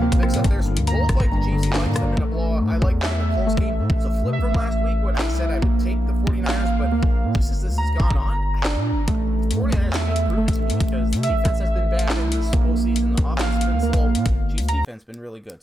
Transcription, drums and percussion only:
0.12 kick, closed hi-hat
0.23 cross-stick
0.34 closed hi-hat
0.44 kick, closed hi-hat
0.77 closed hi-hat
0.87 closed hi-hat
1.09 kick, cross-stick, closed hi-hat
1.20 kick
1.63 closed hi-hat
1.73 snare, clap
1.96 cross-stick, closed hi-hat
2.17 kick
2.82 kick
3.03 snare, clap
3.57 kick
3.90 kick
4.54 kick
5.19 snare, clap
5.62 kick
6.27 kick
6.48 snare, clap
7.03 kick
7.35 kick
8.00 kick
8.11 kick
8.64 snare, clap
9.08 kick, closed hi-hat
9.51 closed hi-hat
9.72 kick, closed hi-hat
9.94 snare, clap, closed hi-hat
10.16 closed hi-hat
10.48 kick, closed hi-hat
10.70 closed hi-hat
10.80 kick, closed hi-hat
11.13 closed hi-hat
11.23 closed hi-hat
11.45 kick, closed hi-hat
11.99 closed hi-hat
12.09 snare, clap
12.32 closed hi-hat
12.53 kick, closed hi-hat
12.96 closed hi-hat
13.17 kick, closed hi-hat
13.39 snare, clap, closed hi-hat
13.61 closed hi-hat
13.93 kick, closed hi-hat
14.15 closed hi-hat
14.26 kick, closed hi-hat
14.58 closed hi-hat
14.68 closed hi-hat

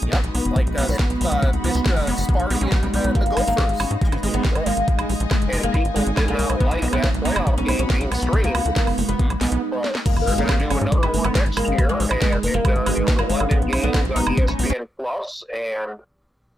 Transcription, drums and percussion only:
0.02 closed hi-hat
0.13 kick, snare, closed hi-hat
0.24 closed hi-hat
0.35 open hi-hat
0.45 closed hi-hat
0.56 kick, closed hi-hat
0.67 closed hi-hat
0.78 open hi-hat
0.89 closed hi-hat
0.99 kick, snare, closed hi-hat
1.10 closed hi-hat
1.21 open hi-hat
1.32 closed hi-hat
1.42 kick, closed hi-hat
1.53 closed hi-hat
1.64 open hi-hat
1.75 closed hi-hat
1.86 kick, snare, closed hi-hat
1.96 open hi-hat
2.07 open hi-hat
2.18 closed hi-hat
2.29 kick, closed hi-hat
2.40 closed hi-hat
2.50 open hi-hat
2.61 closed hi-hat
2.72 kick, snare, closed hi-hat
2.83 closed hi-hat
2.94 open hi-hat
3.04 closed hi-hat
3.15 kick, closed hi-hat
3.26 closed hi-hat
3.37 open hi-hat, high woodblock
3.48 closed hi-hat
3.58 kick, snare, closed hi-hat
3.69 closed hi-hat
3.80 open hi-hat, high woodblock
3.91 closed hi-hat
4.01 kick, closed hi-hat
4.12 closed hi-hat, high woodblock
4.23 open hi-hat
4.34 closed hi-hat
4.45 kick, snare, closed hi-hat
4.55 closed hi-hat, high woodblock
4.66 open hi-hat
4.77 closed hi-hat
4.88 kick, closed hi-hat
4.99 closed hi-hat, high woodblock
5.09 open hi-hat
5.20 closed hi-hat
5.31 kick, snare, closed hi-hat, high woodblock
5.42 closed hi-hat
5.53 open hi-hat
5.63 closed hi-hat
5.74 kick, closed hi-hat, high woodblock
5.85 closed hi-hat
5.96 open hi-hat
6.07 closed hi-hat
6.17 kick, snare, closed hi-hat, high woodblock
6.28 closed hi-hat
6.39 open hi-hat
6.50 closed hi-hat, high woodblock
6.60 kick, closed hi-hat
6.71 closed hi-hat
6.82 open hi-hat
6.93 closed hi-hat, high woodblock
7.04 kick, snare, closed hi-hat
7.14 closed hi-hat
7.25 open hi-hat
7.36 closed hi-hat, high woodblock
7.47 kick, closed hi-hat
7.58 closed hi-hat
7.68 open hi-hat, high woodblock
7.79 closed hi-hat
7.90 kick, snare, closed hi-hat
8.01 closed hi-hat
8.12 open hi-hat, high woodblock
8.22 closed hi-hat
8.33 kick, closed hi-hat
8.44 closed hi-hat
8.55 open hi-hat, high woodblock
8.66 closed hi-hat
8.76 kick, snare, closed hi-hat
8.87 open hi-hat, high woodblock
8.98 open hi-hat
9.09 closed hi-hat
9.19 kick, closed hi-hat
9.30 closed hi-hat, high woodblock
9.41 snare, open hi-hat
9.52 closed hi-hat
9.84 snare
9.95 snare
10.06 kick, closed hi-hat, crash
10.17 closed hi-hat, high woodblock
10.27 open hi-hat
10.49 kick, snare, closed hi-hat, high woodblock
10.60 closed hi-hat
10.71 open hi-hat, high woodblock
10.81 closed hi-hat
10.92 kick, closed hi-hat
11.03 closed hi-hat, high woodblock
11.14 open hi-hat
11.24 high woodblock
11.35 kick, snare, closed hi-hat
11.46 closed hi-hat
11.57 open hi-hat, high woodblock
11.68 closed hi-hat
11.78 kick, closed hi-hat, high woodblock
11.89 closed hi-hat
12.00 open hi-hat
12.11 high woodblock
12.22 kick, snare, closed hi-hat
12.32 closed hi-hat, high woodblock
12.43 open hi-hat
12.54 closed hi-hat
12.65 kick, closed hi-hat, high woodblock
12.76 closed hi-hat
12.86 open hi-hat, high woodblock
12.97 closed hi-hat
13.08 kick, snare, closed hi-hat
13.19 closed hi-hat, high woodblock
13.30 open hi-hat
13.40 high woodblock
13.51 kick, closed hi-hat
13.62 closed hi-hat
13.73 open hi-hat, high woodblock
13.84 closed hi-hat
13.94 kick, snare, closed hi-hat, high woodblock
14.05 closed hi-hat
14.16 open hi-hat
14.27 high woodblock
14.37 kick, closed hi-hat
14.48 closed hi-hat, high woodblock
14.59 open hi-hat
14.70 closed hi-hat

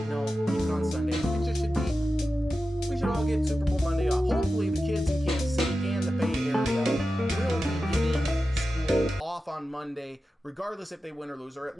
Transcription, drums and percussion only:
0.27 closed hi-hat
0.47 open hi-hat
0.59 kick, open hi-hat
0.91 closed hi-hat
1.11 snare, open hi-hat
1.23 kick, open hi-hat
1.55 closed hi-hat
1.74 open hi-hat
1.87 kick, open hi-hat
2.19 closed hi-hat
2.50 kick, open hi-hat
2.82 closed hi-hat
3.14 kick, open hi-hat
3.47 closed hi-hat
3.67 kick, open hi-hat
3.78 kick, open hi-hat
4.11 closed hi-hat
4.43 kick, open hi-hat
4.75 closed hi-hat
4.96 open hi-hat
5.07 kick, open hi-hat
5.28 snare
5.39 closed hi-hat
5.58 snare, ride
6.02 closed hi-hat
6.22 open hi-hat
6.34 kick, ride
6.66 kick, hi-hat pedal, ride
6.85 ride
6.98 kick
7.29 kick, hi-hat pedal, ride
7.50 ride
7.62 kick, ride
7.93 kick, hi-hat pedal, ride
8.13 ride
8.25 kick, ride
8.57 kick, hi-hat pedal, ride
8.88 kick, ride
9.09 ride

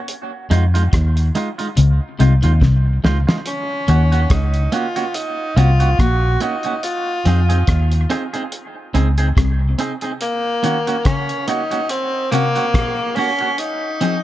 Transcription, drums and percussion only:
0.08 closed hi-hat
0.51 closed hi-hat
0.75 closed hi-hat
0.93 kick, cross-stick, closed hi-hat
1.17 closed hi-hat
1.35 closed hi-hat
1.59 closed hi-hat
1.77 closed hi-hat
2.20 closed hi-hat
2.43 closed hi-hat
2.62 kick, snare
3.05 snare
3.29 snare
3.46 closed hi-hat
3.88 closed hi-hat
4.12 closed hi-hat
4.30 kick, cross-stick, closed hi-hat
4.54 closed hi-hat
4.72 closed hi-hat
4.96 closed hi-hat
5.14 closed hi-hat
5.57 closed hi-hat
5.80 closed hi-hat
5.99 kick, cross-stick, closed hi-hat
6.40 closed hi-hat
6.63 closed hi-hat
6.83 closed hi-hat
7.26 closed hi-hat
7.50 closed hi-hat
7.67 kick, cross-stick, closed hi-hat
7.92 closed hi-hat
8.10 cross-stick, closed hi-hat
8.34 closed hi-hat
8.52 closed hi-hat
8.95 closed hi-hat
9.18 closed hi-hat
9.37 kick, cross-stick, closed hi-hat
9.79 closed hi-hat
10.01 closed hi-hat
10.21 closed hi-hat
10.64 closed hi-hat
10.87 closed hi-hat
11.05 kick, cross-stick, closed hi-hat
11.29 closed hi-hat
11.48 closed hi-hat
11.71 closed hi-hat
11.89 closed hi-hat
12.32 closed hi-hat
12.55 closed hi-hat
12.74 kick, cross-stick, closed hi-hat
13.16 open hi-hat
13.39 closed hi-hat
13.58 closed hi-hat
14.01 closed hi-hat

